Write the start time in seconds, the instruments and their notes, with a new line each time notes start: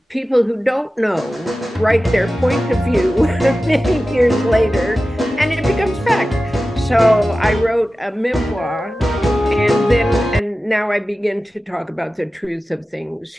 1.16 snare
1.31 snare
1.46 snare
1.61 snare
1.75 floor tom
1.90 floor tom
2.04 fingered electric bass A#1, grand piano A#2 C#4 F4 A#4 F5, hollow-body jazz guitar A#3, horn section C#4 F4 A#4, kick, snare, crash
2.27 hollow-body jazz guitar C#4, grand piano C#4 F4 A#4 D#5, closed hi-hat
2.37 fingered electric bass F2, snare
2.49 fingered electric bass A#2, grand piano C#4 F4 A#4 F5, clean electric guitar C#4 F4 A#4 C#5, snare, closed hi-hat
2.71 fingered electric bass F2, grand piano C#4 F4 A#4 F5, hollow-body jazz guitar F4, kick, closed hi-hat
2.94 grand piano C#4 F4 A#4 F5, hollow-body jazz guitar D#4, kick, snare, closed hi-hat
3.06 muted fingered electric bass stroke
3.17 fingered electric bass F2, grand piano C#4 F4 A#4 F5, hollow-body jazz guitar C#4, kick, closed hi-hat
3.39 fingered electric bass A#1, clean electric guitar C#4 F4 A#4 C#5, grand piano C#4 F4 A#4 F5, hollow-body jazz guitar F4, snare, closed hi-hat
3.62 fingered electric bass A1, grand piano C#4 F4 A#4 F5, closed hi-hat
3.74 closed hi-hat
3.84 fingered electric bass G#1, grand piano G#2 C4 D#4 G#4 D#5, hollow-body jazz guitar A#3, horn section D#4 G#4 C5, kick, snare, closed hi-hat
4.06 grand piano C4 D#4 G#4 D#5, hollow-body jazz guitar C4, closed hi-hat
4.18 fingered electric bass D#2, snare
4.28 fingered electric bass G#2, clean electric guitar C4 D#4 G#4 C5, grand piano C4 D#4 G#4 D#5, snare, closed hi-hat
4.50 fingered electric bass D#2, grand piano C4 D#4 G#4 A#4, hollow-body jazz guitar F4, kick, closed hi-hat
4.73 grand piano C4 D#4 G#4 F5, hollow-body jazz guitar D#4, kick, snare, closed hi-hat
4.86 muted fingered electric bass stroke
4.95 fingered electric bass D#2, grand piano C4 D#4 G#4 D#5, hollow-body jazz guitar C4, kick, closed hi-hat
5.17 grand piano C4 D#4 G#4 D#5, clean electric guitar C4 D#4 G#4 C5, hollow-body jazz guitar C4, snare, closed hi-hat
5.30 muted fingered electric bass stroke
5.40 fingered electric bass G#1, grand piano C4 D#4 G#4 D#5, closed hi-hat
5.52 closed hi-hat
5.63 fingered electric bass C#2, grand piano C#3 C#4 F4 G#4 F5, hollow-body jazz guitar C#4, horn section F4 G#4 C#5, kick, snare, closed hi-hat
5.86 grand piano C#4 F4 G#4 F5, hollow-body jazz guitar D#4, closed hi-hat
5.98 fingered electric bass G#2, snare
6.09 fingered electric bass C#3, grand piano C#4 F4 G#4 F5, clean electric guitar C#4 F4 G#4 C#5, snare, closed hi-hat
6.31 fingered electric bass G#1, grand piano C#4 F4 G#4 F5, hollow-body jazz guitar F4, kick, closed hi-hat
6.53 fingered electric bass G#1, grand piano C#4 F4 G#4 F5, hollow-body jazz guitar D#4, kick, snare, closed hi-hat
6.76 fingered electric bass F1, grand piano C#4 F4 G#4 F5, hollow-body jazz guitar C#4, kick, closed hi-hat
6.98 fingered electric bass A#1, grand piano C#4 F4 G#4 F5, clean electric guitar C#4 F4 G#4 C#5, hollow-body jazz guitar F4, snare, closed hi-hat
7.21 fingered electric bass E2, grand piano C#4 F4 G#4 F5, closed hi-hat
7.32 closed hi-hat
7.43 fingered electric bass D#2, grand piano D#3 D#4 G4 A#4 G5, clean electric guitar D#4 G4 A#4 D#5, horn section D#4 G4 A#4, kick, snare, crash
8.33 fingered electric bass D#2, grand piano D#4 G4 A#4 G5, horn section D#4 G4 A#4, clean electric guitar D#4 G4 A#4 D#5, kick, snare
8.57 tonewheel organ C#5
8.79 tonewheel organ C5
9.00 fingered electric bass D#2, grand piano D#4 G4 A#4 G5, clean electric guitar D#4 G4 A#4 D#5, horn section D#4 G4 A#4, tonewheel organ A#4, kick, snare, crash
9.18 tonewheel organ G4
9.22 fingered electric bass C#2, grand piano C#3 C#4 F4 G#4, hollow-body jazz guitar C#4, violin section C#4 F4 G#5, tonewheel organ G#4, kick, snare, closed hi-hat
9.44 grand piano C#4 F4 G#4, hollow-body jazz guitar D#4, closed hi-hat
9.57 fingered electric bass G#2
9.68 fingered electric bass C#3, grand piano C#4 F4 G#4, clean electric guitar C#4 F4 G#4 C#5, snare, closed hi-hat
9.89 fingered electric bass G#1, hollow-body jazz guitar C#4, grand piano C#4 F4 G#4, tonewheel organ C5, kick, closed hi-hat
10.01 clean electric guitar C#4 F4 G#4 C#5
10.12 grand piano C#4 F4 A#4, kick, snare, closed hi-hat
10.24 muted fingered electric bass stroke
10.33 fingered electric bass G#1, grand piano C#4 F4 A#4, hollow-body jazz guitar F4, kick, closed hi-hat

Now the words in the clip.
People who don't know write their point of view many years later, and it becomes fact. So I wrote a memoir and then and now i begin to talk about the truth of things.